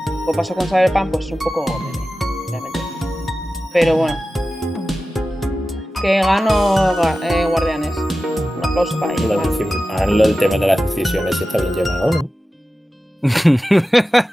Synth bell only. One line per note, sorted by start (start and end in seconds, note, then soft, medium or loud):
0.00 0.30 A#5 medium
1.41 1.68 C#6 medium
1.67 2.23 C6 loud
2.21 2.76 C#6 loud
2.74 3.27 A#5 medium
3.28 3.83 A#5 medium
3.82 4.07 G#5 medium
4.08 4.58 G#5 medium
5.96 6.08 D#6 medium
6.23 6.48 C#6 medium
6.50 6.75 D#6 loud
6.77 7.32 F#6 loud
7.30 7.42 C#6 medium
7.57 8.33 D#6 medium
8.64 9.70 D#6 loud
9.71 10.47 D#6 loud
11.05 11.17 F#6 loud
11.32 11.82 F6 loud
11.85 11.97 F6 loud
12.12 12.21 C6 medium